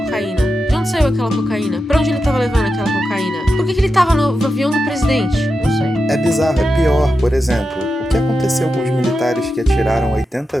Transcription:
0.00 0.20 A2 medium
0.07 0.32 F#4 medium
0.07 0.26 D5 medium
0.07 ride medium
0.25 0.40 E5 medium
0.37 0.63 A2 medium
0.37 0.87 F#4 medium
0.37 0.72 D5 medium
0.37 kick loud
0.37 ride medium
0.37 shaker medium
0.69 0.94 A2 medium
0.69 1.01 F#5 medium
0.69 kick medium
0.69 ride medium
0.69 shaker soft
1.00 1.75 A2 loud
1.00 1.24 E4 medium
1.00 kick medium
1.00 ride medium
1.00 shaker medium
1.30 1.55 D4 medium
1.30 snare loud
1.30 ride medium
1.62 1.87 D4 medium
1.62 snare soft
1.62 ride medium
1.62 shaker medium
1.92 2.18 A2 medium
1.92 2.42 D4 medium
1.92 2.23 E5 loud
1.92 kick loud
1.92 ride medium
1.92 shaker medium
2.24 2.49 A2 loud
2.24 2.57 F#5 medium
2.24 kick medium
2.24 ride medium
2.24 shaker soft
2.54 3.29 A2 medium
2.54 2.79 E4 medium
2.54 2.73 A5 medium
2.54 kick medium
2.54 snare soft
2.54 ride medium
2.54 shaker medium
2.71 2.87 G5 loud
2.85 3.10 D4 medium
2.85 3.04 A5 loud
2.85 snare loud
2.85 ride medium
3.02 3.64 B5 loud
3.17 3.41 F#4 medium
3.17 ride medium
3.17 shaker medium
3.47 3.72 A2 loud
3.47 3.97 F#4 medium
3.47 kick loud
3.47 ride medium
3.47 shaker medium
3.79 4.03 A2 loud
3.79 kick medium
3.79 ride medium
3.79 shaker soft
4.09 4.84 A2 loud
4.09 4.34 E4 medium
4.09 kick medium
4.09 ride medium
4.09 shaker medium
4.41 4.65 D4 medium
4.41 snare loud
4.41 ride medium
4.71 4.96 D4 medium
4.71 4.90 A5 loud
4.71 snare soft
4.71 ride medium
4.71 shaker medium
4.88 5.06 F#5 loud
5.02 5.27 A2 medium
5.02 5.52 D4 loud
5.02 5.20 E5 loud
5.02 kick loud
5.02 snare medium
5.02 shaker medium
5.19 5.35 F#5 medium
5.33 5.58 A2 medium
5.33 5.52 D5 medium
5.33 snare medium
5.50 5.67 E5 medium
5.63 6.38 A2 loud
5.63 5.89 E4 medium
5.63 5.82 G5 loud
5.63 mid tom medium
5.63 shaker medium
5.80 5.97 F#5 medium
5.80 mid tom medium
5.95 6.20 D4 medium
5.95 6.56 E5 medium
5.95 mid tom medium
6.11 mid tom medium
6.26 6.51 E4 medium
6.26 floor tom loud
6.26 shaker medium
6.41 floor tom medium
6.56 7.56 C2 medium
6.56 7.15 E4 loud
6.56 6.81 G4 medium
6.56 kick loud
6.56 ride medium
6.87 7.12 F#4 medium
6.87 ride medium
7.19 7.68 G4 medium
7.19 snare soft
7.19 ride medium
7.50 8.08 D4 medium
7.50 snare medium
7.50 ride medium
7.80 8.05 E4 medium
7.80 ride medium
8.11 9.11 C3 medium
8.11 9.01 C4 medium
8.11 8.61 E4 medium
8.11 kick loud
8.11 ride medium
8.42 ride medium
8.73 8.98 F#4 medium
8.73 ride medium
9.04 9.29 E4 medium
9.04 9.48 E4 loud
9.04 snare loud
9.04 ride medium
9.35 9.60 D4 medium
9.35 snare soft
9.35 ride medium
9.66 10.24 C2 medium
9.66 9.91 G4 medium
9.66 10.24 G4 loud
9.66 kick loud
9.66 ride medium
9.97 10.22 F#5 medium
9.97 ride medium

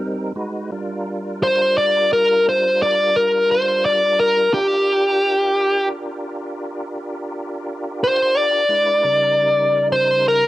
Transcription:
0.00 0.32 G3 medium
0.00 0.33 C4 medium
0.00 0.33 D#4 medium
0.00 0.32 A#4 medium
0.35 0.70 G#3 medium
0.35 0.70 D#4 medium
0.35 0.70 F#4 medium
0.35 0.71 B4 medium
0.72 4.50 G3 medium
0.72 4.50 D4 medium
0.72 4.50 F4 medium
0.72 4.50 A#4 medium
1.43 1.75 C5 medium
1.78 2.10 D5 medium
2.13 2.45 A#4 medium
2.49 2.80 C5 medium
2.82 3.15 D5 medium
3.16 3.49 A#4 medium
3.51 3.84 C5 medium
3.85 4.18 D5 medium
4.20 4.53 A#4 medium
4.52 8.65 D4 medium
4.52 8.65 F4 medium
4.52 8.65 G4 medium
4.52 5.88 G4 medium
4.52 8.65 A#4 medium
8.04 8.37 C5 medium
8.37 9.88 D5 medium
8.68 9.04 G#3 medium
8.68 9.04 D4 medium
8.68 9.03 E4 medium
8.68 9.04 B4 medium
9.04 10.48 C#3 medium
9.04 10.48 G3 medium
9.04 10.48 D#4 medium
9.04 10.48 A#4 medium
9.92 10.25 C5 medium
10.28 10.48 A#4 medium

